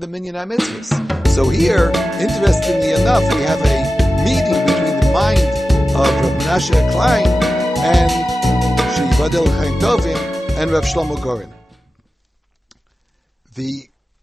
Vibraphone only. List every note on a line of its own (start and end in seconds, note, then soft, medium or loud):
1.63 1.80 B4 medium
1.80 1.87 C#5 medium
1.96 2.44 E5 medium
2.49 2.64 D#5 medium
2.65 3.69 C#5 medium
3.67 4.36 E5 medium
4.36 5.05 D#5 medium
5.05 6.36 C#5 medium
6.76 7.09 D#5 medium
7.10 7.69 D#5 medium
7.73 7.76 G#5 medium
7.77 7.95 F#5 medium
7.96 9.09 F#5 medium
9.83 10.01 B4 medium
10.02 10.80 C#5 medium
10.79 10.84 F5 medium
10.85 11.82 F#5 medium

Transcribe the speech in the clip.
the minyan mitzvahs. So here, interestingly enough, we have a meeting between the mind of Rav Menashe Klein and Sheibadel Chaim Tovim and Rav Shlomo Goren. The